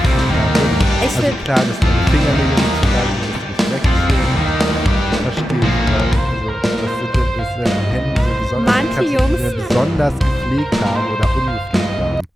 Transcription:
<<
  \new Staff \with { instrumentName = "Lead electric guitar" } { \time 4/4 \key c \minor \tempo 4 = 118 r1 | r1 | r1 | c''8. bes'8. c''8 c''8 f''8 ees''8 ees''8 |
c''4 c''2 r4 | c''8. bes'8. c''8 c''8 f''8 ees''4 | }
  \new Staff \with { instrumentName = "Tonewheel organ" } { \time 4/4 \key c \minor <c' g' d''>8 <ees' bes' f''>4 <c' g' d''>2~ <c' g' d''>8~ | <c' g' d''>8 <ees' bes' f''>4 <c' g' d''>2~ <c' g' d''>8~ | <c' g' d''>8 <ees' bes' f''>4 <c' g' d''>4. <bes f' c''>4 | r1 |
r1 | r1 | }
  \new Staff \with { instrumentName = "Distorted electric guitar" } { \time 4/4 \key c \minor <c g c'>8 <ees bes ees'>4 <g d' g'>8 r4. <f c' f'>8 | <c g c'>8 <ees bes ees'>4 <g d' g'>8 r4. <f c' f'>8 | <c g c'>8 <ees bes ees'>4 <g d' g'>8 r4 <bes, f bes>4 | r1 |
r1 | r1 | }
  \new Staff \with { instrumentName = "Overdriven electric guitar" } { \time 4/4 \key c \minor <c g c'>8 <ees bes ees'>4 <g d' g'>8 r4. <f c' f'>8 | <c g c'>8 <ees bes ees'>4 <g d' g'>8 r4. <f c' f'>8 | <c g c'>8 <ees bes ees'>4 <g d' g'>8 r4 <bes, f bes>4 | r1 |
r1 | r1 | }
  \new Staff \with { instrumentName = "Fingered electric bass" } { \clef bass \time 4/4 \key c \minor c,8 ees,4 g,8 r4. f,8 | c,8 ees,4 g,8 r4. f,8 | c,8 ees,4 g,8 r4 bes,,4 | c,8 r8 bes,8 r4. g,8 c,8 |
c,8 r8 bes,8 r4. g,8 c,8 | c,8 r8 bes,8 r4. g,8 c,8 | }
  \new DrumStaff \with { instrumentName = "Drums" } \drummode { \time 4/4 <hho bd>16 sn8. <hho sn>8 <cymc bd>8 r16 sn8. <hho sn>8 bd8 | <hho bd>16 sn8. <hho sn>8 <cymc bd>8 r16 sn8. <hho sn>8 bd8 | <hho bd>16 sn8. <hho sn>8 bd8 sn8 tommh16 tommh16 toml8 tomfh16 tomfh16 | <hho bd>4 <hho sn>16 sn8. <hho bd>4 <hho sn>4 |
<hho bd>4 <hho sn>4 <hho bd>4 <hho sn>4 | <hho bd>4 <hho sn>16 sn8. <hho bd>4 <hho sn>4 | }
>>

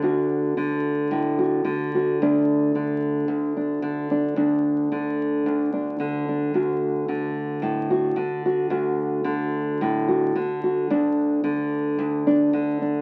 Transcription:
\new Staff \with { instrumentName = "Nylon-string guitar" } { \clef bass \time 4/4 \key d \major \tempo 4 = 110 << { fis'2~ fis'8 fis'4 fis'8 | d'2~ d'8 d'4 d'8 | d'2~ d'8 d'4 d'8 | fis'2~ fis'8 fis'4 fis'8 |
fis'2~ fis'8 fis'4 fis'8 | d'2~ d'8 d'4 d'8 | } \\ { <d, d>4 d4 a,4 d4 | d,4 d4 d,4 d4 | d,4 d4 d,4 d4 | d,4 d4 a,4 d4 |
d,4 d4 a,4 d4 | d,4 d4 d,4 d4 | } >> }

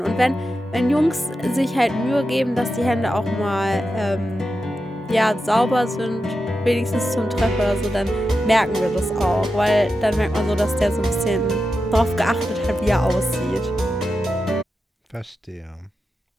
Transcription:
<<
  \new Staff \with { instrumentName = "Soft synth lead" } { \time 4/4 \key g \major \tempo 4 = 131 r1 | r1 | r1 | r2. c''8 b'8~ |
b'4 r8 a'8 b'8 a'4 aes'8~ | aes'8 r2 r8 c''8 bes'8~ | bes'4. a'4 bes'8 c''4 | c''4 b'8 a'8 b'8 a'8 e''8 d''8 | }
  \new Staff \with { instrumentName = "Nylon-string guitar" } { \time 4/4 \key g \major << { <fis b d'>4 r8 <fis b d'>4. <fis b d'>4 | <g a ees'>4 r8 <g a ees'>4. <g a ees'>8 r8 | <fis b d'>4 r8 <fis b d'>4. <fis b d'>8 r8 | <g a ees'>4. <g a ees'>4. <g a ees'>4 |
<b fis' a'>4. <b fis' a'>4. <b fis' a'>8 r8 | <c' ges' bes'>8 r8 <c' ges' bes'>4 r8 <c' ges' bes'>4 <d' c''>8~ | <d' c''>4 <d' a' c''>4 r8 <d' a' c''>4 <ees' a'>8~ | <ees' a'>4 <dis' a' c''>4 r8 <dis' a' c''>4 <a d' g'>8 | } \\ { g,2 d2 | c2 g,2 | g,2 d2 | c2 g,2 |
g2 d2 | aes2 ees2 | bes2 f2 | b2 fis2 | } >> }
  \new Staff \with { instrumentName = "Upright bass" } { \clef bass \time 4/4 \key g \major r1 | r1 | r1 | r1 |
g,,2 d,2 | aes,,2 ees,2 | bes,,2 f,2 | b,,2 fis,2 | }
  \new DrumStaff \with { instrumentName = "Drums" } \drummode { \time 4/4 r4 r4 r4 r4 | r4 r4 r4 r4 | r4 r4 r4 r4 | r4 r4 r4 r4 |
<cymc bd ss>8 hh8 hh8 <hh bd>8 <hh bd ss>8 hh8 <hh ss>8 <hh bd>8 | <hh bd>8 <hh ss>8 hh8 <hh bd>8 <hh bd>8 <hh ss>8 hh8 <hh bd>8 | <hh bd ss>8 hh8 hh8 <hh bd>8 <hh bd ss>8 hh8 <hh ss>8 <hh bd>8 | <hh bd>8 <hh ss>8 hh8 hh8 <hh bd>8 <hh ss>8 hh8 hh8 | }
>>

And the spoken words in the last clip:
Und wenn, wenn Jungs sich halt Mühe geben, dass die Hände auch mal ähm, ja, sauber sind, wenigstens zum Treffen oder so, dann merken wir das auch. Weil dann merkt man so, dass der so ein bisschen drauf geachtet hat, wie er aussieht. Verstehe.